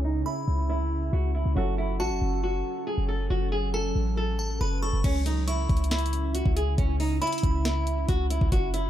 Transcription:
Already playing: C#2 C#3 C#4 E4 G#4
0.04 D#4
0.26 E4 B5
0.48 C#2
0.69 E4
1.13 C#2 F#4
1.35 E4
1.46 C#2
1.55 F#1 F#3 C#4 F#4 A4
1.78 E4
2.00 A1 F#4 A5
2.11 F#1
2.22 F#1
2.43 F#4
2.87 G#4
2.98 F#1
3.08 A4
3.30 F#1 F#4
3.52 G#4
3.74 A4 G#5
3.96 A1
4.17 A4
4.39 G#1 A5
4.50 A1
4.61 F#1 B4 B5
4.82 A4 C#6
4.93 F#1
5.04 C#2 C#3 C#4 E4, kick, closed hi-hat, crash
5.26 D#4, closed hi-hat
5.48 E4 C#6, closed hi-hat
5.69 C#2, kick, closed hi-hat
5.77 closed hi-hat
5.84 closed hi-hat
5.91 E4, snare, closed hi-hat
5.98 closed hi-hat
6.06 closed hi-hat
6.13 closed hi-hat
6.35 F#4, closed hi-hat
6.46 C#2, kick
6.56 G#4, closed hi-hat
6.78 C#2 C#4, kick, closed hi-hat
7.00 D#4, open hi-hat
7.22 E4 B5, closed hi-hat
7.27 closed hi-hat
7.33 closed hi-hat
7.38 closed hi-hat
7.43 C#2, kick, closed hi-hat
7.65 E4, snare, closed hi-hat
7.87 closed hi-hat
8.09 C#2 F#4, kick, closed hi-hat
8.30 E4, closed hi-hat
8.41 C#2, kick
8.52 F#1 F#4, kick, closed hi-hat
8.74 E4, closed hi-hat

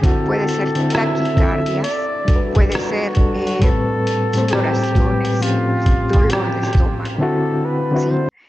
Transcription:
0.01 D3 C4 E4 A4, kick, closed hi-hat
0.06 F#4
0.49 closed hi-hat
0.75 D3 C4 E4, closed hi-hat
0.80 A4
0.90 E5, closed hi-hat
0.95 cross-stick
1.25 closed hi-hat
1.35 D3 C4 E4, kick, closed hi-hat
1.39 A4
1.66 closed hi-hat
1.83 D5, closed hi-hat
2.25 G3 D4 F#4, kick, closed hi-hat
2.29 A4
2.35 B4
2.55 kick, closed hi-hat
2.72 F#4, cross-stick, closed hi-hat
3.15 G3 D4, kick, closed hi-hat
3.19 F#4 A4
3.47 closed hi-hat
3.59 A2 G3 C4 A4, kick, closed hi-hat
3.64 B4
4.07 closed hi-hat
4.33 A2 G3 C4, closed hi-hat
4.38 C5
4.48 G4, closed hi-hat
4.53 cross-stick
4.83 closed hi-hat
4.95 A2 G3 C4, kick, closed hi-hat
4.99 B4
5.25 closed hi-hat
5.39 A2 F3 C4 C#4 F4, closed hi-hat
5.44 G4
5.86 kick, closed hi-hat
6.13 kick, closed hi-hat
6.30 G4, cross-stick, closed hi-hat
6.63 cross-stick
6.73 kick, closed hi-hat
7.05 closed hi-hat
7.18 D3 C4 E4 A4
7.23 F#4
7.65 B4
7.91 D3 C4 E4
7.96 F#4
8.10 C5

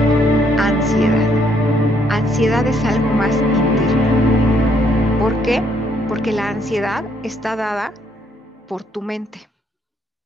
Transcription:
Already playing: A1 A2 D3 A3 D4 A4
1.92 A1 A2 D3
2.11 A3
2.29 C4

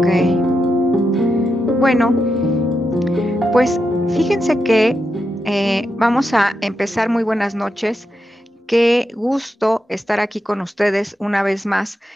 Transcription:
Already playing: F3 G#3 F4 F5
0.19 C4
0.44 F4
0.93 G3
1.18 A#3
1.68 C4
1.93 A#3
2.17 C4
2.43 D#3
2.92 F3
3.17 G#3
3.42 F5
3.66 F4
3.91 F3
4.16 C4
4.41 F4
4.90 D#3
5.14 G3
5.65 A#3
5.89 G3
6.14 D#3
6.39 G3
6.88 F3
7.13 G#3
7.37 F5
7.62 F4
7.87 F3
8.12 C4
8.36 F4
8.86 G3
9.11 A#3
9.61 C4
9.86 A#3
10.11 G3
10.36 A#3

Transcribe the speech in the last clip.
Ok. Bueno, pues fíjense que eh, vamos a empezar. Muy buenas noches. Qué gusto estar aquí con ustedes una vez más.